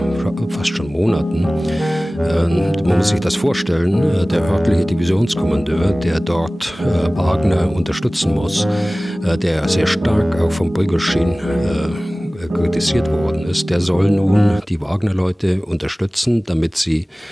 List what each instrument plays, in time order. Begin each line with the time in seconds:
Already playing: bass clarinet C#2
0.00 tine electric piano F3 G#3 B3 C#4 G#4
1.07 tine electric piano F3 G#3 B3 C#4 G#4
1.43 bass clarinet D#2, tine electric piano D#3 G3 A#3 C#4 G4
1.63 bass clarinet D#2
1.79 bass clarinet D#3
2.15 bass clarinet E2
2.49 bass clarinet G2, tine electric piano D#3 G3 A#3 C#4 G4
2.84 bass clarinet G#2, tine electric piano F#3 G#3 B3 D#4 G#4
3.92 bass clarinet F#2, tine electric piano F#3 G#3 B3 D#4 G#4
4.29 bass clarinet E2, tine electric piano E3 G#3 B3 D#4 G#4
5.36 bass clarinet C#2, tine electric piano F3 G#3 B3 C#4 G#4
5.71 bass clarinet C#2, tine electric piano F3 G#3 B3 C#4 G#4
6.79 bass clarinet F2, tine electric piano F3 G#3 B3 C#4 G#4
7.14 bass clarinet D#2, tine electric piano D#3 G3 A#3 C#4 G4
8.21 bass clarinet G2, tine electric piano D#3 G3 A#3 C#4 G4
8.56 bass clarinet G#2, tine electric piano F#3 G#3 B3 D#4 G#4
9.64 bass clarinet F#2, tine electric piano F#3 G#3 B3 D#4 G#4
10.00 bass clarinet E2, tine electric piano E3 G#3 B3 D#4 G#4
11.07 bass clarinet C#2, tine electric piano F3 G#3 B3 C#4 G#4
11.43 bass clarinet C#2, tine electric piano F3 G#3 B3 C#4 G#4
12.50 bass clarinet F2, tine electric piano F3 G#3 B3 C#4 G#4
12.86 bass clarinet D#2, tine electric piano D#3 G3 A#3 C#4 G4
13.92 bass clarinet G2, tine electric piano D#3 G3 A#3 C#4 G4
14.27 bass clarinet G#2, tine electric piano F#3 G#3 B3 D#4 G#4